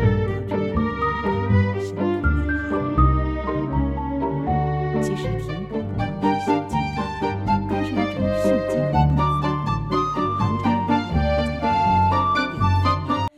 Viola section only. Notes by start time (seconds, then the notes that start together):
0.52 G3
1.25 G3
1.99 G3
2.73 G3
3.47 G3
4.22 G3
4.97 A3
5.73 A3
6.22 G3 D4
6.48 G3 D4
6.97 G3 D4
7.22 G3 D4
7.71 G3 D#4
7.95 G3 D#4
8.44 G3 D#4
8.69 G3 D#4
9.18 F#3 D4
9.43 F#3 D4
9.91 F#3 D4
10.16 F#3 D4
10.64 A#3 D4
10.88 A#3 D4
11.38 A#3 D4
11.63 A#3 D4
12.11 C4 D4
12.35 C4 D4
12.84 C4 D4
13.08 C4 D4